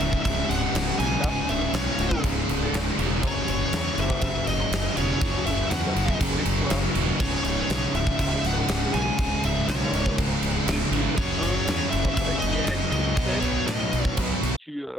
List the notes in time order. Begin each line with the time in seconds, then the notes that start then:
Already playing: C#2 G#2 C#3 C#4 G#4 D#5
0.00 C#1 C#2 G#2 C#3 E5, crash
0.13 kick
0.23 C#1 C#2 G#2 C#3 E5, kick, crash
0.49 C#1 F#5, crash
0.74 C#1 C#2 G#2 C#3, snare, crash
0.99 B1 C#2 G#2 C#3 G#5, crash
1.23 C#1 C#2 G#2 C#3, kick, crash
1.49 C#1 E5, crash
1.73 B1 C#2 G#2 C#3 C#5, snare, crash
1.98 C#1 C#2 G#2 C#3, crash
2.11 kick
2.24 C#1 C#2 G#2 C#3, kick, crash
2.49 C#1, crash
2.73 C#1 C#2 G#2 C#3, snare, crash
2.98 E1 C#2 G#2 C#3, crash
3.23 F#1 F#2 C#3 F#3 C#5, kick, crash
3.48 F#1 C#5, crash
3.72 E2 F#2 C#3 F#3, snare, crash
3.98 F#1 F#2 C#3 F#3 E5, crash
4.10 kick
4.21 F#1 F#2 C#3 F#3 E5, kick, crash
4.47 F#1 D#5, snare, crash
4.71 F#1 F#2 C#3 F#3, snare, crash
4.97 E1 F#2 C#3 F#3 C#5, crash
5.21 F#1 F#2 C#3 F#3, kick, crash
5.46 F#1 E5, crash
5.70 E2 F#2 C#3 F#3 F#5, snare, crash
5.95 F#1 F#2 C#3 F#3, crash
6.08 kick
6.20 F#1 F#2 C#3 F#3, kick, crash
6.45 F#1, crash
6.70 F#1 F#2 C#3 F#3, snare, crash
6.95 D#1 F#2 C#3 F#3, crash
7.19 C#1 C#2 G#2 C#3 C#5 D#5, kick, crash
7.44 C#1 C#5, crash
7.69 B1 C#2 G#2 C#3, snare, crash
7.94 C#1 C#2 G#2 C#3 E5, crash
8.07 kick
8.19 C#1 C#2 G#2 C#3 E5, kick, crash
8.44 C#1 F#5, snare, crash
8.68 C#1 C#2 G#2 C#3, snare, crash
8.94 B1 C#2 G#2 C#3 G#5, crash
9.18 C#1 C#2 G#2 C#3 E5, kick, crash
9.44 C#1 E5, crash
9.68 B1 C#2 G#2 C#3 C#5, snare, crash
9.92 C#1 C#2 G#2 C#3, crash
10.06 kick
10.18 C#1 C#2 G#2 C#3, kick, crash
10.42 C#1, crash
10.67 C#1 C#2 G#2 C#3, snare, crash
10.91 G#1 C#2 G#2 C#3, crash
11.17 F#1 F#2 C#3 F#3 C#4 G#4 C#5, kick, crash
11.42 F#1 C#5, crash
11.67 E2 F#2 C#3 F#3, snare, crash
11.90 F#1 F#2 C#3 F#3 E5, crash
12.05 kick
12.15 F#1 F#2 C#3 F#3 E5, kick, crash
12.39 F#1 D#5, crash
12.67 F#1 F#2 C#3 F#3, snare, crash
12.90 C#2 F#2 C#3 F#3 D#5, crash
13.17 B1 B2 F#3 B3 F#4 C#5, kick, crash
13.40 B1 C#5, crash
13.67 A2 B2 F#3 B3 D#5, snare, crash
13.93 B1 B2 F#3 B3, crash
14.05 kick
14.17 B1 B2 F#3 B3, kick, crash
14.43 B1, crash